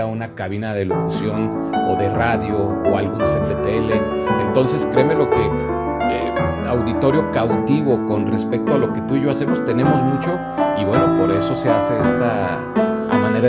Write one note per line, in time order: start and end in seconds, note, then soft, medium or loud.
0.00 0.88 E2 soft
0.00 0.89 B3 soft
0.00 0.90 E4 soft
0.00 0.53 G#4 medium
0.91 3.21 A1 soft
0.91 1.76 A4 medium
1.14 1.48 A3 soft
1.34 1.68 E4 soft
1.55 1.88 C#4 soft
1.73 2.08 A3 soft
1.73 2.87 F#5 medium
1.96 2.27 E4 soft
2.14 2.44 E2 soft
2.33 2.63 A3 soft
2.51 2.80 E4 soft
2.70 2.99 C#4 soft
2.85 3.17 A3 soft
2.85 3.22 E5 medium
3.05 3.24 E4 soft
3.20 5.30 D2 soft
3.20 3.93 D5 medium
3.41 3.70 A3 soft
3.58 3.87 F#4 soft
3.77 4.05 D4 soft
3.91 4.22 A3 soft
3.91 4.28 C#5 medium
4.11 4.40 F#4 soft
4.27 4.58 A2 soft
4.27 4.98 B4 medium
4.47 4.75 A3 soft
4.65 4.93 F#4 soft
4.81 5.10 D4 soft
4.96 5.27 A3 soft
4.96 5.30 A4 medium
5.16 5.34 F#4 soft
5.32 6.38 D2 soft
5.32 6.04 A4 medium
5.51 5.80 B3 soft
5.69 5.98 F4 soft
5.86 6.16 D4 soft
6.00 6.33 B3 soft
6.00 6.39 F5 medium
6.21 6.40 F4 soft
6.36 7.48 E2 soft
6.36 7.12 C#5 medium
6.58 6.88 G#3 soft
6.76 7.06 E4 soft
6.94 7.25 D4 soft
7.11 7.44 G#3 soft
7.11 7.51 B4 soft
7.32 7.52 E4 soft
7.50 9.82 A2 soft
7.50 8.68 A4 medium
7.71 8.03 A3 soft
7.91 8.23 E4 soft
8.11 8.42 C#4 soft
8.32 8.63 A3 soft
8.50 8.81 E4 soft
8.67 9.01 E3 soft
8.67 8.87 A3 medium
8.89 9.20 A3 soft
9.09 9.40 E4 soft
9.30 9.60 C#4 soft
9.47 9.80 A3 soft
9.47 9.86 B3 medium
9.68 9.87 E4 soft
9.83 10.91 A1 soft
9.83 10.59 C4 medium
10.24 10.81 C5 soft
10.58 10.95 D4 medium
10.58 10.92 E5 soft
10.58 10.93 A5 soft
10.93 12.03 A1 medium
10.93 11.68 E4 medium
11.32 11.91 D5 soft
11.67 12.05 D4 medium
11.67 12.02 F5 soft
11.67 12.02 B5 soft
12.00 13.47 G#1 medium
12.04 12.77 B3 medium
12.43 13.00 B4 soft
12.76 13.13 A3 medium
12.76 13.36 E5 soft
13.12 13.47 B3 medium
13.12 13.47 B4 soft